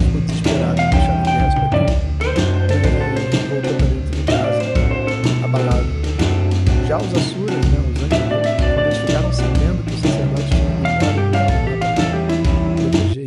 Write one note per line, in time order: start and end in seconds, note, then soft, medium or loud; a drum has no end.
0.00 0.43 A1 loud
0.29 muted clean electric guitar stroke medium
0.29 snare soft
0.29 ride medium
0.44 0.90 E2 loud
0.44 0.77 A2 medium
0.44 0.76 G3 medium
0.44 0.76 C#4 medium
0.44 0.76 E4 loud
0.44 snare loud
0.44 ride medium
0.77 0.93 F5 loud
0.77 muted clean electric guitar stroke medium
0.77 snare soft
0.77 ride medium
0.92 1.38 E2 medium
0.92 1.25 A2 medium
0.92 1.25 G3 medium
0.92 1.24 C#4 loud
0.92 1.24 E4 loud
0.92 1.25 G5 medium
0.92 kick loud
0.92 snare soft
0.92 ride medium
1.25 1.73 G5 medium
1.25 muted clean electric guitar stroke soft
1.25 snare soft
1.25 ride medium
1.40 1.86 C#2 medium
1.40 muted clean electric guitar stroke medium
1.40 kick medium
1.56 mid tom medium
1.72 1.89 A2 medium
1.72 1.87 G3 medium
1.72 1.88 C#4 medium
1.72 1.88 E4 medium
1.72 1.88 D5 loud
1.72 floor tom loud
1.88 2.34 D2 medium
1.88 muted clean electric guitar stroke soft
1.88 kick loud
1.88 snare soft
1.88 ride medium
2.20 2.67 C5 medium
2.20 muted clean electric guitar stroke soft
2.20 snare soft
2.20 ride medium
2.35 2.82 F#2 medium
2.35 2.68 D3 medium
2.35 2.67 A3 medium
2.35 2.67 C4 medium
2.35 2.67 F#4 medium
2.35 snare loud
2.35 ride medium
2.68 2.85 A4 medium
2.68 muted clean electric guitar stroke soft
2.68 snare soft
2.68 ride medium
2.83 3.30 A2 medium
2.83 3.16 D3 medium
2.83 3.16 A3 medium
2.83 3.16 C4 medium
2.83 3.15 F#4 medium
2.83 3.00 C5 medium
2.83 kick loud
2.83 snare soft
2.83 ride medium
3.01 3.16 A4 medium
3.16 3.63 C5 medium
3.16 muted clean electric guitar stroke soft
3.16 snare soft
3.16 ride medium
3.31 3.77 C3 medium
3.31 muted clean electric guitar stroke soft
3.31 snare loud
3.31 ride medium
3.63 3.78 D3 medium
3.63 3.78 A3 medium
3.63 3.79 C4 medium
3.63 3.79 F#4 medium
3.63 snare soft
3.63 ride medium
3.79 4.25 D2 medium
3.79 muted clean electric guitar stroke soft
3.79 kick loud
3.79 snare soft
3.79 ride medium
4.13 muted clean electric guitar stroke soft
4.13 snare soft
4.13 ride medium
4.27 4.73 A2 medium
4.27 4.60 D3 medium
4.27 4.59 A3 medium
4.27 4.59 C4 medium
4.27 4.59 F#4 loud
4.27 4.43 F5 medium
4.27 snare loud
4.27 ride medium
4.44 4.59 D5 medium
4.60 4.76 C5 medium
4.60 muted clean electric guitar stroke medium
4.60 snare soft
4.60 ride medium
4.75 5.21 A2 medium
4.75 5.08 D3 medium
4.75 5.07 A3 medium
4.75 5.07 C4 medium
4.75 5.06 F#4 medium
4.75 4.91 A4 medium
4.75 kick loud
4.75 snare soft
4.75 ride medium
4.91 5.07 C5 medium
5.07 6.47 A4 medium
5.07 muted clean electric guitar stroke medium
5.07 snare soft
5.07 ride medium
5.22 5.69 B2 medium
5.22 muted clean electric guitar stroke medium
5.22 snare loud
5.22 ride medium
5.56 5.70 D3 medium
5.56 5.70 A3 medium
5.56 5.71 C4 medium
5.56 5.70 F#4 medium
5.56 snare soft
5.56 ride medium
5.71 6.17 D2 medium
5.71 muted clean electric guitar stroke soft
5.71 kick loud
5.71 snare soft
5.71 ride medium
6.03 muted clean electric guitar stroke soft
6.03 snare soft
6.03 ride medium
6.18 6.65 F#2 medium
6.18 6.51 D3 medium
6.18 6.51 A3 medium
6.18 6.51 C4 medium
6.18 6.51 F#4 loud
6.18 snare loud
6.18 ride medium
6.51 muted clean electric guitar stroke medium
6.51 snare soft
6.51 ride medium
6.66 7.13 A2 medium
6.66 7.00 D3 medium
6.66 7.00 A3 medium
6.66 7.00 C4 medium
6.66 6.99 F#4 medium
6.66 kick loud
6.66 snare soft
6.66 ride medium
6.99 muted clean electric guitar stroke medium
6.99 snare soft
6.99 ride medium
7.14 7.61 C3 medium
7.14 muted clean electric guitar stroke soft
7.14 snare loud
7.14 ride medium
7.48 7.62 D3 medium
7.48 7.62 A3 medium
7.48 7.62 C4 medium
7.48 7.63 F#4 medium
7.48 snare soft
7.48 ride medium
7.62 8.09 D2 medium
7.62 muted clean electric guitar stroke soft
7.62 kick loud
7.62 snare soft
7.62 ride medium
7.96 muted clean electric guitar stroke soft
7.96 snare soft
7.96 ride medium
8.10 8.57 A2 medium
8.10 8.44 D3 medium
8.10 8.43 A3 medium
8.10 8.43 C4 medium
8.10 8.43 F#4 loud
8.10 8.27 E5 medium
8.10 snare loud
8.10 ride medium
8.31 8.45 D5 medium
8.44 8.60 E5 medium
8.44 muted clean electric guitar stroke soft
8.44 snare soft
8.44 ride medium
8.58 9.05 A2 medium
8.58 8.91 D3 medium
8.58 8.91 A3 medium
8.58 8.91 C4 loud
8.58 8.90 F#4 loud
8.58 kick loud
8.58 snare soft
8.58 ride medium
8.62 8.77 D5 medium
8.78 9.70 D5 medium
8.91 muted clean electric guitar stroke soft
8.91 snare soft
8.91 ride medium
9.07 9.54 B1 medium
9.07 muted clean electric guitar stroke soft
9.07 snare loud
9.07 ride medium
9.39 9.56 D3 medium
9.39 9.55 A3 medium
9.39 9.55 C4 medium
9.39 9.55 F#4 medium
9.39 snare soft
9.39 ride medium
9.55 10.01 A1 medium
9.55 muted clean electric guitar stroke soft
9.55 kick loud
9.55 snare soft
9.55 ride medium
9.87 muted clean electric guitar stroke soft
9.87 snare soft
9.87 ride medium
10.02 10.49 C#2 medium
10.02 10.36 A2 medium
10.02 10.35 G3 medium
10.02 10.35 C#4 medium
10.02 10.35 E4 medium
10.02 snare loud
10.02 ride medium
10.36 muted clean electric guitar stroke medium
10.36 snare soft
10.36 ride medium
10.51 10.98 E2 medium
10.51 10.84 A2 medium
10.51 10.84 G3 medium
10.51 10.83 C#4 medium
10.51 10.83 E4 medium
10.51 kick loud
10.51 snare soft
10.51 ride medium
10.84 11.00 F5 loud
10.84 muted clean electric guitar stroke medium
10.84 snare soft
10.84 ride medium
11.00 11.46 G2 medium
11.00 11.17 A4 medium
11.00 muted clean electric guitar stroke soft
11.00 snare loud
11.00 ride medium
11.18 11.32 G4 medium
11.33 11.49 A2 medium
11.33 11.49 G3 medium
11.33 11.49 C#4 medium
11.33 11.48 E4 medium
11.33 11.49 F5 medium
11.33 snare soft
11.33 ride medium
11.48 11.95 A1 medium
11.48 11.64 A4 medium
11.48 muted clean electric guitar stroke soft
11.48 kick loud
11.48 snare soft
11.48 ride medium
11.67 11.81 G4 medium
11.81 11.96 F5 medium
11.81 muted clean electric guitar stroke soft
11.81 snare soft
11.81 ride medium
11.96 12.42 E2 medium
11.96 12.29 A2 medium
11.96 12.29 G3 loud
11.96 12.29 C#4 medium
11.96 12.29 E4 medium
11.96 12.13 A4 medium
11.96 snare loud
11.96 ride medium
12.13 12.28 G4 medium
12.29 13.14 E4 medium
12.29 muted clean electric guitar stroke soft
12.29 snare soft
12.29 ride medium
12.44 12.90 E2 medium
12.44 12.77 A2 medium
12.44 12.78 G3 medium
12.44 12.78 C#4 medium
12.44 12.77 E4 medium
12.44 kick loud
12.44 snare soft
12.44 ride medium
12.77 muted clean electric guitar stroke medium
12.77 snare soft
12.77 ride medium
12.92 13.14 F#2 medium
12.92 muted clean electric guitar stroke soft
12.92 snare loud
12.92 ride medium